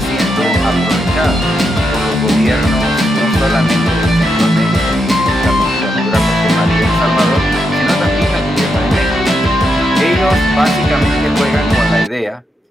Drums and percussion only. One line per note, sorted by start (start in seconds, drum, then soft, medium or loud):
0.01 crash medium
0.18 snare loud
0.18 crash medium
0.36 crash medium
0.54 kick loud
0.54 crash medium
0.72 crash medium
0.90 snare loud
0.90 crash medium
1.07 kick medium
1.07 crash medium
1.24 kick loud
1.24 crash medium
1.42 crash medium
1.59 snare loud
1.59 crash medium
1.77 kick loud
1.77 crash medium
1.94 crash medium
2.12 crash medium
2.28 snare loud
2.28 crash medium
2.45 kick medium
2.45 crash medium
2.63 kick loud
2.63 crash medium
2.80 crash medium
2.97 snare loud
2.97 crash medium
3.16 crash medium
3.34 kick loud
3.34 crash medium
3.50 crash medium
3.69 snare loud
3.69 crash medium
3.86 kick medium
3.86 crash medium
4.03 kick loud
4.03 crash medium
4.22 crash medium
4.39 snare loud
4.39 crash medium
4.57 crash medium
4.74 kick loud
4.74 crash medium
4.93 crash medium
5.09 snare loud
5.09 crash medium
5.26 kick medium
5.26 crash medium
5.43 kick loud
5.43 crash medium
5.62 crash medium
6.14 kick loud
6.14 crash loud
6.14 crash medium
6.49 snare loud
6.49 crash medium
6.66 kick medium
6.82 kick loud
6.82 crash medium
7.18 snare loud
7.18 crash medium
7.35 kick loud
7.52 crash medium
7.88 snare loud
7.88 crash medium
8.05 kick medium
8.22 kick loud
8.22 crash medium
8.56 snare loud
8.56 crash medium
8.74 kick medium
8.91 kick loud
8.91 crash medium
9.26 snare loud
9.26 crash medium
9.44 kick medium
9.61 kick loud
9.61 crash medium
9.95 snare loud
9.95 crash medium
10.14 kick medium
10.30 kick loud
10.30 crash medium
10.65 snare loud
10.65 crash medium
10.84 kick medium
11.02 kick loud
11.02 crash medium
11.36 snare loud
11.36 crash medium
11.54 kick medium
11.70 kick loud
11.70 crash medium
12.05 crash medium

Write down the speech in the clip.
siendo aprovechada por los gobiernos no solamente de Centroamérica, específicamente Honduras, Guatemala y El Salvador, sino también el gobierno de México. Ellos básicamente juegan con la idea